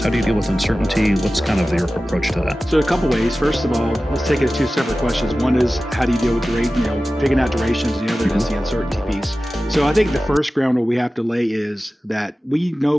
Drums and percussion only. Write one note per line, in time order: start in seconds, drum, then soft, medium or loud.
0.02 closed hi-hat medium
0.02 shaker medium
0.13 snare soft
0.23 closed hi-hat medium
0.43 closed hi-hat medium
0.43 shaker medium
0.64 kick loud
0.64 closed hi-hat medium
0.85 closed hi-hat medium
0.95 snare soft
0.95 closed hi-hat soft
0.95 shaker medium
1.05 closed hi-hat medium
1.16 closed hi-hat medium
1.19 closed hi-hat medium
1.23 closed hi-hat medium
1.23 open hi-hat loud
1.47 snare loud
1.47 clap medium
1.47 closed hi-hat medium
1.57 shaker medium
1.67 closed hi-hat medium
1.78 kick medium
1.78 shaker medium
1.88 closed hi-hat medium
2.09 closed hi-hat medium
2.29 kick loud
2.29 closed hi-hat medium
2.50 closed hi-hat medium
2.61 kick loud
2.61 shaker medium
2.71 closed hi-hat medium
2.82 closed hi-hat medium
2.85 closed hi-hat medium
2.88 closed hi-hat medium
2.88 open hi-hat loud
3.12 snare loud
3.12 clap medium
3.12 closed hi-hat medium
3.33 closed hi-hat medium
3.33 shaker medium
3.44 snare soft
3.54 closed hi-hat medium
3.74 closed hi-hat medium
3.74 shaker medium
3.95 kick loud
3.95 closed hi-hat medium
4.16 closed hi-hat medium
4.27 snare soft
4.27 closed hi-hat soft
4.27 shaker medium
4.36 closed hi-hat medium
4.47 closed hi-hat medium
4.50 closed hi-hat medium
4.54 closed hi-hat medium
4.54 open hi-hat medium
4.78 snare loud
4.78 clap loud
4.78 closed hi-hat medium
4.89 shaker medium
4.98 closed hi-hat medium
5.09 shaker medium
5.19 closed hi-hat medium
5.40 closed hi-hat medium
5.61 kick loud
5.61 closed hi-hat medium
5.81 closed hi-hat soft
5.92 kick loud
5.92 shaker medium
6.02 closed hi-hat medium
6.13 closed hi-hat soft
6.16 closed hi-hat medium
6.19 closed hi-hat medium
6.19 open hi-hat medium
6.43 snare loud
6.43 clap medium
6.43 closed hi-hat medium
6.64 closed hi-hat medium
6.64 shaker medium
6.75 snare soft
6.85 closed hi-hat medium
7.05 closed hi-hat medium
7.05 shaker medium
7.26 kick loud
7.26 closed hi-hat medium
7.47 closed hi-hat medium
7.58 snare soft
7.58 closed hi-hat soft
7.58 shaker medium
7.67 closed hi-hat medium
7.78 closed hi-hat soft
7.81 closed hi-hat medium
7.85 closed hi-hat medium
7.85 open hi-hat loud
8.09 snare loud
8.09 clap medium
8.09 closed hi-hat medium
8.20 shaker medium
8.29 closed hi-hat medium
8.40 shaker medium
8.50 closed hi-hat medium
8.71 closed hi-hat medium
8.92 kick loud
8.92 closed hi-hat medium
9.12 closed hi-hat medium
9.23 kick loud
9.23 shaker medium
9.33 closed hi-hat medium
9.44 closed hi-hat soft
9.47 closed hi-hat medium
9.50 closed hi-hat medium
9.50 open hi-hat medium
9.74 snare loud
9.74 clap medium
9.74 closed hi-hat medium
9.95 closed hi-hat medium
9.95 shaker medium
10.06 snare soft
10.16 closed hi-hat medium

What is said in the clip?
How do you deal with uncertainty? What's kind of your approach to that? So a couple ways. First of all, let's take it as two separate questions. One is how do you deal with duration, you know, figuring out durations. The other mm-hmm. is the uncertainty piece. So I think the first ground rule we have to lay is that we know